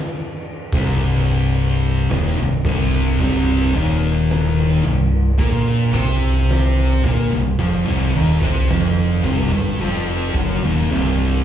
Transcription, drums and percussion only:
0, 0, Header, 1, 2, 480
1, 0, Start_track
1, 0, Key_signature, -3, "minor"
1, 0, Tempo, 1098901
1, 1396, Time_signature, 4, 2, 24, 8
1, 4998, End_track
2, 0, Start_track
2, 0, Title_t, "Drums"
2, 317, Note_on_c, 9, 36, 118
2, 361, Note_off_c, 9, 36, 0
2, 438, Note_on_c, 9, 49, 62
2, 481, Note_off_c, 9, 49, 0
2, 916, Note_on_c, 9, 49, 60
2, 923, Note_on_c, 9, 38, 113
2, 960, Note_off_c, 9, 49, 0
2, 967, Note_off_c, 9, 38, 0
2, 1156, Note_on_c, 9, 36, 113
2, 1200, Note_off_c, 9, 36, 0
2, 1396, Note_on_c, 9, 36, 106
2, 1398, Note_on_c, 9, 49, 54
2, 1440, Note_off_c, 9, 36, 0
2, 1442, Note_off_c, 9, 49, 0
2, 1877, Note_on_c, 9, 49, 57
2, 1884, Note_on_c, 9, 38, 114
2, 1921, Note_off_c, 9, 49, 0
2, 1928, Note_off_c, 9, 38, 0
2, 2355, Note_on_c, 9, 36, 112
2, 2355, Note_on_c, 9, 49, 65
2, 2399, Note_off_c, 9, 36, 0
2, 2399, Note_off_c, 9, 49, 0
2, 2595, Note_on_c, 9, 36, 106
2, 2639, Note_off_c, 9, 36, 0
2, 2836, Note_on_c, 9, 49, 61
2, 2842, Note_on_c, 9, 38, 114
2, 2879, Note_off_c, 9, 49, 0
2, 2886, Note_off_c, 9, 38, 0
2, 3075, Note_on_c, 9, 36, 109
2, 3119, Note_off_c, 9, 36, 0
2, 3314, Note_on_c, 9, 49, 62
2, 3315, Note_on_c, 9, 36, 105
2, 3358, Note_off_c, 9, 49, 0
2, 3359, Note_off_c, 9, 36, 0
2, 3675, Note_on_c, 9, 36, 100
2, 3719, Note_off_c, 9, 36, 0
2, 3797, Note_on_c, 9, 49, 61
2, 3803, Note_on_c, 9, 38, 103
2, 3840, Note_off_c, 9, 49, 0
2, 3847, Note_off_c, 9, 38, 0
2, 4037, Note_on_c, 9, 36, 105
2, 4080, Note_off_c, 9, 36, 0
2, 4157, Note_on_c, 9, 36, 112
2, 4200, Note_off_c, 9, 36, 0
2, 4281, Note_on_c, 9, 49, 69
2, 4324, Note_off_c, 9, 49, 0
2, 4517, Note_on_c, 9, 36, 105
2, 4561, Note_off_c, 9, 36, 0
2, 4765, Note_on_c, 9, 38, 62
2, 4809, Note_off_c, 9, 38, 0
2, 4998, End_track
0, 0, End_of_file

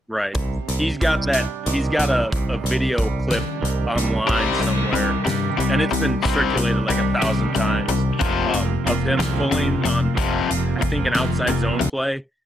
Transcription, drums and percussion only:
0, 0, Header, 1, 2, 480
1, 0, Start_track
1, 0, Key_signature, -3, "minor"
1, 0, Tempo, 655022
1, 252, Time_signature, 6, 3, 24, 8
1, 8718, End_track
2, 0, Start_track
2, 0, Title_t, "Drums"
2, 255, Note_on_c, 9, 42, 69
2, 259, Note_on_c, 9, 36, 96
2, 328, Note_off_c, 9, 42, 0
2, 332, Note_off_c, 9, 36, 0
2, 503, Note_on_c, 9, 42, 53
2, 576, Note_off_c, 9, 42, 0
2, 742, Note_on_c, 9, 36, 65
2, 746, Note_on_c, 9, 42, 54
2, 816, Note_off_c, 9, 36, 0
2, 819, Note_off_c, 9, 42, 0
2, 977, Note_on_c, 9, 42, 77
2, 1051, Note_off_c, 9, 42, 0
2, 1219, Note_on_c, 9, 42, 59
2, 1292, Note_off_c, 9, 42, 0
2, 1462, Note_on_c, 9, 42, 56
2, 1535, Note_off_c, 9, 42, 0
2, 1703, Note_on_c, 9, 36, 95
2, 1704, Note_on_c, 9, 42, 72
2, 1777, Note_off_c, 9, 36, 0
2, 1777, Note_off_c, 9, 42, 0
2, 1949, Note_on_c, 9, 42, 53
2, 2022, Note_off_c, 9, 42, 0
2, 2184, Note_on_c, 9, 36, 65
2, 2187, Note_on_c, 9, 42, 53
2, 2258, Note_off_c, 9, 36, 0
2, 2260, Note_off_c, 9, 42, 0
2, 2423, Note_on_c, 9, 42, 79
2, 2426, Note_on_c, 9, 38, 110
2, 2497, Note_off_c, 9, 42, 0
2, 2500, Note_off_c, 9, 38, 0
2, 2674, Note_on_c, 9, 42, 56
2, 2747, Note_off_c, 9, 42, 0
2, 2915, Note_on_c, 9, 42, 57
2, 2988, Note_off_c, 9, 42, 0
2, 3144, Note_on_c, 9, 36, 100
2, 3146, Note_on_c, 9, 49, 81
2, 3218, Note_off_c, 9, 36, 0
2, 3219, Note_off_c, 9, 49, 0
2, 3390, Note_on_c, 9, 42, 56
2, 3463, Note_off_c, 9, 42, 0
2, 3628, Note_on_c, 9, 42, 50
2, 3701, Note_off_c, 9, 42, 0
2, 3860, Note_on_c, 9, 42, 84
2, 3863, Note_on_c, 9, 38, 106
2, 3933, Note_off_c, 9, 42, 0
2, 3936, Note_off_c, 9, 38, 0
2, 4105, Note_on_c, 9, 42, 61
2, 4178, Note_off_c, 9, 42, 0
2, 4347, Note_on_c, 9, 42, 58
2, 4420, Note_off_c, 9, 42, 0
2, 4582, Note_on_c, 9, 36, 93
2, 4584, Note_on_c, 9, 42, 78
2, 4655, Note_off_c, 9, 36, 0
2, 4657, Note_off_c, 9, 42, 0
2, 4817, Note_on_c, 9, 42, 61
2, 4890, Note_off_c, 9, 42, 0
2, 5057, Note_on_c, 9, 42, 59
2, 5130, Note_off_c, 9, 42, 0
2, 5290, Note_on_c, 9, 42, 86
2, 5293, Note_on_c, 9, 38, 106
2, 5364, Note_off_c, 9, 42, 0
2, 5367, Note_off_c, 9, 38, 0
2, 5537, Note_on_c, 9, 42, 61
2, 5611, Note_off_c, 9, 42, 0
2, 5778, Note_on_c, 9, 42, 60
2, 5852, Note_off_c, 9, 42, 0
2, 6015, Note_on_c, 9, 42, 74
2, 6019, Note_on_c, 9, 36, 102
2, 6089, Note_off_c, 9, 42, 0
2, 6092, Note_off_c, 9, 36, 0
2, 6256, Note_on_c, 9, 42, 61
2, 6329, Note_off_c, 9, 42, 0
2, 6499, Note_on_c, 9, 42, 52
2, 6573, Note_off_c, 9, 42, 0
2, 6742, Note_on_c, 9, 42, 79
2, 6745, Note_on_c, 9, 38, 102
2, 6815, Note_off_c, 9, 42, 0
2, 6818, Note_off_c, 9, 38, 0
2, 6977, Note_on_c, 9, 42, 57
2, 7051, Note_off_c, 9, 42, 0
2, 7221, Note_on_c, 9, 42, 54
2, 7294, Note_off_c, 9, 42, 0
2, 7456, Note_on_c, 9, 36, 97
2, 7458, Note_on_c, 9, 42, 75
2, 7530, Note_off_c, 9, 36, 0
2, 7531, Note_off_c, 9, 42, 0
2, 7700, Note_on_c, 9, 42, 59
2, 7773, Note_off_c, 9, 42, 0
2, 7930, Note_on_c, 9, 42, 55
2, 7932, Note_on_c, 9, 36, 71
2, 8003, Note_off_c, 9, 42, 0
2, 8006, Note_off_c, 9, 36, 0
2, 8169, Note_on_c, 9, 42, 80
2, 8172, Note_on_c, 9, 38, 107
2, 8242, Note_off_c, 9, 42, 0
2, 8245, Note_off_c, 9, 38, 0
2, 8408, Note_on_c, 9, 42, 59
2, 8481, Note_off_c, 9, 42, 0
2, 8654, Note_on_c, 9, 42, 60
2, 8718, Note_off_c, 9, 42, 0
2, 8718, End_track
0, 0, End_of_file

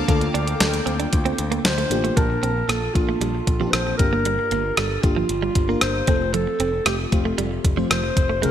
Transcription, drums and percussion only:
0, 0, Header, 1, 2, 480
1, 0, Start_track
1, 0, Key_signature, -2, "major"
1, 0, Tempo, 521739
1, 76, Time_signature, 4, 2, 24, 8
1, 7828, End_track
2, 0, Start_track
2, 0, Title_t, "Drums"
2, 78, Note_on_c, 9, 36, 106
2, 78, Note_on_c, 9, 42, 80
2, 170, Note_off_c, 9, 36, 0
2, 170, Note_off_c, 9, 42, 0
2, 196, Note_on_c, 9, 42, 46
2, 288, Note_off_c, 9, 42, 0
2, 321, Note_on_c, 9, 42, 71
2, 413, Note_off_c, 9, 42, 0
2, 437, Note_on_c, 9, 42, 54
2, 529, Note_off_c, 9, 42, 0
2, 556, Note_on_c, 9, 42, 94
2, 557, Note_on_c, 9, 38, 91
2, 648, Note_off_c, 9, 42, 0
2, 649, Note_off_c, 9, 38, 0
2, 677, Note_on_c, 9, 42, 54
2, 769, Note_off_c, 9, 42, 0
2, 799, Note_on_c, 9, 42, 62
2, 891, Note_off_c, 9, 42, 0
2, 917, Note_on_c, 9, 42, 49
2, 1009, Note_off_c, 9, 42, 0
2, 1036, Note_on_c, 9, 42, 79
2, 1040, Note_on_c, 9, 36, 86
2, 1128, Note_off_c, 9, 42, 0
2, 1132, Note_off_c, 9, 36, 0
2, 1156, Note_on_c, 9, 42, 47
2, 1248, Note_off_c, 9, 42, 0
2, 1273, Note_on_c, 9, 42, 76
2, 1365, Note_off_c, 9, 42, 0
2, 1396, Note_on_c, 9, 42, 46
2, 1488, Note_off_c, 9, 42, 0
2, 1517, Note_on_c, 9, 38, 97
2, 1518, Note_on_c, 9, 42, 94
2, 1609, Note_off_c, 9, 38, 0
2, 1610, Note_off_c, 9, 42, 0
2, 1639, Note_on_c, 9, 42, 44
2, 1731, Note_off_c, 9, 42, 0
2, 1757, Note_on_c, 9, 42, 78
2, 1849, Note_off_c, 9, 42, 0
2, 1882, Note_on_c, 9, 42, 52
2, 1974, Note_off_c, 9, 42, 0
2, 1997, Note_on_c, 9, 36, 96
2, 1997, Note_on_c, 9, 42, 75
2, 2089, Note_off_c, 9, 36, 0
2, 2089, Note_off_c, 9, 42, 0
2, 2239, Note_on_c, 9, 42, 63
2, 2331, Note_off_c, 9, 42, 0
2, 2478, Note_on_c, 9, 42, 78
2, 2479, Note_on_c, 9, 37, 80
2, 2570, Note_off_c, 9, 42, 0
2, 2571, Note_off_c, 9, 37, 0
2, 2717, Note_on_c, 9, 36, 84
2, 2718, Note_on_c, 9, 42, 53
2, 2809, Note_off_c, 9, 36, 0
2, 2810, Note_off_c, 9, 42, 0
2, 2957, Note_on_c, 9, 42, 72
2, 3049, Note_off_c, 9, 42, 0
2, 3195, Note_on_c, 9, 36, 79
2, 3195, Note_on_c, 9, 42, 71
2, 3287, Note_off_c, 9, 36, 0
2, 3287, Note_off_c, 9, 42, 0
2, 3434, Note_on_c, 9, 37, 99
2, 3434, Note_on_c, 9, 42, 86
2, 3526, Note_off_c, 9, 37, 0
2, 3526, Note_off_c, 9, 42, 0
2, 3673, Note_on_c, 9, 42, 76
2, 3675, Note_on_c, 9, 36, 87
2, 3765, Note_off_c, 9, 42, 0
2, 3767, Note_off_c, 9, 36, 0
2, 3913, Note_on_c, 9, 42, 72
2, 4005, Note_off_c, 9, 42, 0
2, 4151, Note_on_c, 9, 42, 65
2, 4243, Note_off_c, 9, 42, 0
2, 4391, Note_on_c, 9, 42, 87
2, 4392, Note_on_c, 9, 37, 83
2, 4483, Note_off_c, 9, 42, 0
2, 4484, Note_off_c, 9, 37, 0
2, 4631, Note_on_c, 9, 42, 58
2, 4633, Note_on_c, 9, 36, 84
2, 4723, Note_off_c, 9, 42, 0
2, 4725, Note_off_c, 9, 36, 0
2, 4869, Note_on_c, 9, 42, 70
2, 4961, Note_off_c, 9, 42, 0
2, 5109, Note_on_c, 9, 42, 72
2, 5111, Note_on_c, 9, 36, 75
2, 5201, Note_off_c, 9, 42, 0
2, 5203, Note_off_c, 9, 36, 0
2, 5348, Note_on_c, 9, 37, 97
2, 5349, Note_on_c, 9, 42, 91
2, 5440, Note_off_c, 9, 37, 0
2, 5441, Note_off_c, 9, 42, 0
2, 5588, Note_on_c, 9, 42, 71
2, 5591, Note_on_c, 9, 36, 96
2, 5680, Note_off_c, 9, 42, 0
2, 5683, Note_off_c, 9, 36, 0
2, 5831, Note_on_c, 9, 42, 71
2, 5923, Note_off_c, 9, 42, 0
2, 6070, Note_on_c, 9, 42, 67
2, 6162, Note_off_c, 9, 42, 0
2, 6309, Note_on_c, 9, 42, 82
2, 6311, Note_on_c, 9, 37, 84
2, 6401, Note_off_c, 9, 42, 0
2, 6403, Note_off_c, 9, 37, 0
2, 6553, Note_on_c, 9, 42, 56
2, 6554, Note_on_c, 9, 36, 86
2, 6645, Note_off_c, 9, 42, 0
2, 6646, Note_off_c, 9, 36, 0
2, 6793, Note_on_c, 9, 42, 75
2, 6885, Note_off_c, 9, 42, 0
2, 7033, Note_on_c, 9, 36, 77
2, 7034, Note_on_c, 9, 42, 74
2, 7125, Note_off_c, 9, 36, 0
2, 7126, Note_off_c, 9, 42, 0
2, 7275, Note_on_c, 9, 37, 99
2, 7276, Note_on_c, 9, 42, 92
2, 7367, Note_off_c, 9, 37, 0
2, 7368, Note_off_c, 9, 42, 0
2, 7514, Note_on_c, 9, 36, 85
2, 7514, Note_on_c, 9, 42, 79
2, 7606, Note_off_c, 9, 36, 0
2, 7606, Note_off_c, 9, 42, 0
2, 7757, Note_on_c, 9, 42, 74
2, 7828, Note_off_c, 9, 42, 0
2, 7828, End_track
0, 0, End_of_file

